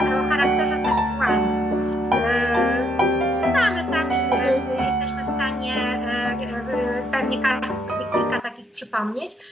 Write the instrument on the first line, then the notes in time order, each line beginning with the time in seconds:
grand piano
Already playing: D2 A5
0.00 F#3 A3 D4 G5
0.42 F#3 A3 D4 F#5
0.84 D2 A5
0.91 A#5
0.97 A5
1.27 F#3 A3 D4 F#5
1.71 F#3 A3 D4
2.12 D#2 G5
2.54 G3 C4 G4 A5
2.99 G3 C4 G4 G5
3.21 F5
3.43 E2 E5
3.88 G3 C#4 A4
4.10 F#5
4.32 G3 C#4 A4 G5
4.78 D2 F#5
5.27 A3 D4 A4
5.75 A3 D4 A4
6.25 D2
6.73 A3 D4 A4
7.22 A3 D4 A4
7.70 G2
7.90 D#5 D#6
8.12 A#3 D4 G4 D5 A#5 D6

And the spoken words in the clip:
charakterze seksualnym znamy sami, mhm. jesteśmy w stanie pewnie każdy sobie kilka takich przypomnieć.